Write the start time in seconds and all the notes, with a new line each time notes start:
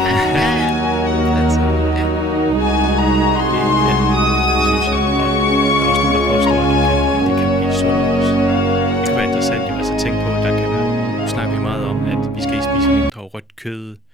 Already playing: F#1 F#2 F#3 C#4 F#4 A#4 A#5
0.27 D#2 D#4 G#5
1.05 F#5
2.58 C2 G#3 F#4 G#4 G#5
2.97 A#5
3.37 C6
4.13 D#6
4.92 C#2 C#4 C#5 C#6
5.72 F4
6.44 A#5
6.50 G#5
7.26 F#1 F#2 A#3 F#4 C#5
7.68 D#5
8.48 F5
8.91 F#5
9.33 F5
9.76 G#1 G#2 G#3 C4 D#4 G#4 D#5
10.67 A#2
11.10 C3
11.19 F5
11.27 D#5
11.34 C#5
11.44 D#5
11.95 C#3
12.39 C#2 C#4 C#5 F5
12.62 G#5
12.86 C#6